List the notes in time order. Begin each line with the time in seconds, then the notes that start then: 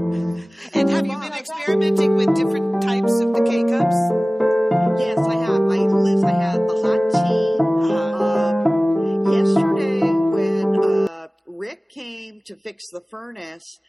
Already playing: F2 E3 A3
0.75 A2 G3 C#4
1.67 G3 G4 A4
1.98 G3 G4 A4
2.28 E3 E4 E5
2.43 G3 G4 A4
2.73 G3 G4 G5
3.03 A#3 A#4 D5
3.33 A#3 A#4 C#5
3.49 A#3 A#4 C#5
3.80 F3 F4 F5
4.10 A3 A4 C5
4.40 A3 A4 C5
4.71 F3 F4 F5
4.86 A3 A4 C5
5.17 E3 E4 E5
5.47 G3 G4 A#4
5.77 G3 G4 A4
5.92 G3 G4 A4
6.23 F3 F4 F5
6.53 A3 A4 C5
6.83 A3 A4 C5
7.13 F3 F4 F5
7.29 A3 A4 C5
7.59 E3 E4 E5
7.89 G#3 G#4 C5
8.19 G#3 G#4 C5
8.35 G#3 G#4 C5
8.65 E3 E4 E5
8.95 G3 G4 A4
9.25 G3 G4 A4
9.56 E3 E4 E5
9.71 G3 G4 A4
10.01 E3 E4 E5
10.32 G3 G4 A4
10.62 G3 G4 A4
10.77 G3 G4 A4